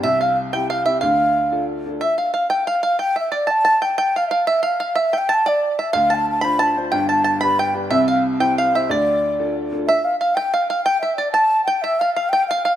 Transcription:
<<
  \new Staff \with { instrumentName = "Five-string banjo" } { \time 6/8 \key d \dorian \tempo 4. = 122 e''8 f''8 r8 g''8 f''8 e''8 | f''2 r4 | e''8 f''8 f''8 g''8 f''8 f''8 | g''8 e''8 d''8 a''8 a''8 g''8 |
g''8 f''8 f''8 e''8 f''8 f''8 | e''8 g''8 a''8 d''4 e''8 | f''8 a''4 b''8 a''8 r8 | g''8 a''8 a''8 b''8 g''8 r8 |
e''8 f''8 r8 g''8 f''8 e''8 | d''2 r4 | e''4 f''8 g''8 f''8 f''8 | g''8 e''8 d''8 a''4 g''8 |
e''8 f''8 f''8 g''8 f''8 f''8 | }
  \new Staff \with { instrumentName = "Flute" } { \time 6/8 \key d \dorian e''8 f''8 r8 g''8 f''8 e''8 | f''2 r4 | e''8 f''8 f''8 g''8 f''8 f''8 | g''8 e''8 d''8 a''4 g''8 |
g''8 f''16. e''32 f''8 e''8 f''8 f''8 | e''8 g''8 a''8 d''4 e''8 | f''8 a''8 a''8 b''8 a''8 r8 | g''8 a''8 a''8 b''8 g''8 r8 |
e''8 f''8 r8 g''8 f''8 e''8 | d''2 r4 | e''8 f''8 f''8 g''8 f''8 f''8 | g''8 e''8 d''8 a''4 g''8 |
e''8 f''8 f''8 g''8 f''8 f''8 | }
  \new Staff \with { instrumentName = "Upright piano" } { \time 6/8 \key d \dorian <c, c>4. <c' e' g'>4 <c' e' g'>8 | <d, d>4. <d' f' a'>4 <d' f' a'>8 | r2. | r2. |
r2. | r2. | <d, d>4. <d' f' c''>4 <d' f' c''>8 | <g,, g,>4. <d' g' b'>4 <d' g' b'>8 |
<c, c>4. <e' g' c''>4 <e' g' c''>8 | <d, d>4. <d' f' a'>4 <d' f' a'>8 | r2. | r2. |
r2. | }
>>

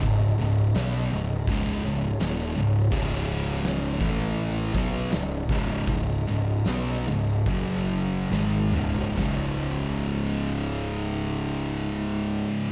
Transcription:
<<
  \new Staff \with { instrumentName = "Tonewheel organ" } { \time 4/4 \key cis \minor \tempo 4 = 78 << { dis''2~ dis''8 cis''4.~ | cis''4. b'4 dis''4.~ | dis''2 r4 dis'4 | <cis gis dis'>1 | } \\ { gis'1~ | gis'4. e'4 gis'4.~ | gis'2. gis4 | r1 | } >> }
  \new Staff \with { instrumentName = "Tonewheel organ" } { \time 4/4 \key cis \minor cis'1~ | cis'4. a4 cis'4.~ | cis'2 fis4 cis4 | r1 | }
  \new Staff \with { instrumentName = "Distorted electric guitar" } { \clef bass \time 4/4 \key cis \minor <cis, gis,>8 <cis, gis,>8 <b, fis b>8 <cis, gis,>8 <cis, gis, cis>8 <cis, gis,>8 <dis, ais, dis>8 <cis, gis,>8 | <cis, gis, cis>4. <a, e a>4 <b, fis b>8 <cis, gis,>8 <cis, gis, cis>8 | <cis, gis,>8 <cis, gis,>8 <b, fis b>8 <cis, gis,>8 <fis, cis fis>4 <gis, dis gis>8 <cis, gis, cis>8 | <cis, gis, cis>1 | }
  \new Staff \with { instrumentName = "Distorted electric guitar" } { \clef bass \time 4/4 \key cis \minor <cis, gis,>8 <cis, gis,>8 <b, fis b>8 <cis, gis,>8 <cis, gis, cis>8 <cis, gis,>8 <dis, ais, dis>8 <cis, gis,>8 | <cis, gis, cis>4. <a, e a>4 <b, fis b>8 <cis, gis,>8 <cis, gis, cis>8 | <cis, gis,>8 <cis, gis,>8 <b, fis b>8 <cis, gis,>8 <fis, cis fis>4 <gis, dis gis>8 <cis, gis, cis>8 | <cis, gis, cis>1 | }
  \new Staff \with { instrumentName = "Distorted electric guitar" } { \clef bass \time 4/4 \key cis \minor r1 | <cis, gis, cis>4. <a, e a>4 <b, fis b>8 <cis, gis,>8 <cis, gis, cis>8 | <cis, gis,>8 <cis, gis,>8 <b, fis b>8 <cis, gis,>8 <fis, cis fis>4 <gis, dis gis>8 <cis, gis, cis>8 | <cis, gis, cis>1 | }
  \new Staff \with { instrumentName = "Picked electric bass" } { \clef bass \time 4/4 \key cis \minor cis,,8 cis,,8 b,,8 cis,,8 cis,,8 cis,,8 dis,,8 cis,,8 | cis,,4. a,,4 b,,8 cis,,8 cis,,8 | cis,,8 cis,,8 b,,8 cis,,8 fis,,4 gis,,8 cis,,8 | cis,,1 | }
  \new DrumStaff \with { instrumentName = "Drums" } \drummode { \time 4/4 <hho bd>4 <hho sn>4 <hho bd>4 <hho sn>4 | <cymc bd>4 <hho sn>8 bd8 hho8 bd8 <hho sn>8 bd8 | <hho bd>4 <hho sn>4 <hho bd>4 sn8 toml16 tomfh16 | <bd rb sn>4 r4 r4 r4 | }
>>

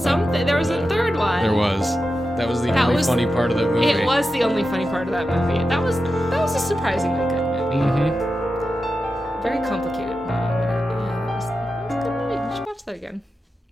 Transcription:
<<
  \new Staff \with { instrumentName = "Grand piano" } { \time 3/4 \key f \major \tempo 4 = 72 << { r4 r16 a''8 r4 r16 | r4 r16 bes''8 r4 r16 | r4 r16 a''8 r4 r16 | r4 r16 a''8 r4 r16 |
r4 r16 g''8 r4 r16 | } \\ { f''16 c''16 a'16 bes'16 a'8 g''16 a''16 f''16 c''16 f''16 a'16 | e''16 c''16 bes'16 c''16 bes'8 a''16 bes''16 e''16 c''16 e''16 bes'16 | f''16 c''16 a'16 bes'16 a'8 g''16 a''16 f''16 c''16 f''16 a'16 | f''16 c''16 a'16 bes'16 a'8 g''16 a''16 f''16 c''16 f''16 a'16 |
f''16 des''16 g'16 a'16 g'8 f''16 g''16 f''16 des''16 f''16 g'16 | } >> }
  \new Staff \with { instrumentName = "Grand piano" } { \clef bass \time 3/4 \key f \major <f,, f,>2 c'4 | <f,, f,>4 d'8 r8 c'4 | <f,, f,>2 c'4 | a,,2 c'4 |
bes,,2 des'4 | }
>>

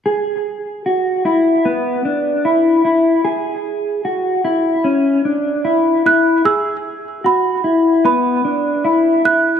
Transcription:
<<
  \new Staff \with { instrumentName = "Celesta" } { \time 4/4 \key e \mixolydian \tempo 4 = 75 r1 | r2. r8 fis'''8 | e'''4 b''4 b''4. fis'''8 | }
  \new Staff \with { instrumentName = "Clean electric guitar" } { \time 4/4 \key e \mixolydian gis'4 fis'8 e'8 b8 d'8 e'8 e'8 | gis'4 fis'8 e'8 cis'8 d'8 e'8 e'8 | gis'4 fis'8 e'8 b8 d'8 e'8 e'8 | }
>>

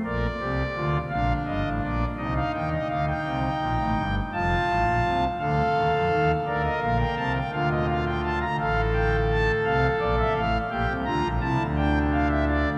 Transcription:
<<
  \new Staff \with { instrumentName = "Pipe organ" } { \time 12/8 \key bes \major \tempo 4. = 56 << { d''4. f''8 ees''8 d''8 ees''16 f''16 g''16 ees''16 f''16 g''4.~ g''16 | a''4. f''4. d''16 ees''16 f''16 g''16 a''16 g''16 f''16 ees''16 f''16 g''16 a''16 bes''16 | f''8 g''8 a''8 f''8 d''16 e''16 f''8 g''8 bes''8 a''8 g''8 f''16 e''16 d''8 | } \\ { bes'8 g'8 f'8 d'4. ees'2. | f'4. a'4. bes'4. f'4. | a'2. g'8 f'8 e'8 d'4. | } >> }
  \new Staff \with { instrumentName = "Pipe organ" } { \clef bass \time 12/8 \key bes \major <bes,, bes,>8 <c, c>8 <d, d>8 <bes,, bes,>8 <g,, g,>16 <a,, a,>16 <bes,, bes,>8 <c, c>8 <ees, ees>8 <d, d>8 <c, c>8 <bes,, bes,>16 <a,, a,>16 <g,, g,>8 | <f,, f,>8 <a,, a,>16 <bes,, bes,>16 <c, c>8 <d, d>8 <ees, ees>16 <f, f>16 <ees, ees>8 <d, d>8 <bes,, bes,>8 <c, c>8 <d, d>4. | <a,, a,>4. <c, c>8 <bes,, bes,>8 <a,, a,>8 <bes,, bes,>16 <c, c>16 <d, d>16 <bes,, bes,>16 <c, c>16 <d, d>4.~ <d, d>16 | }
>>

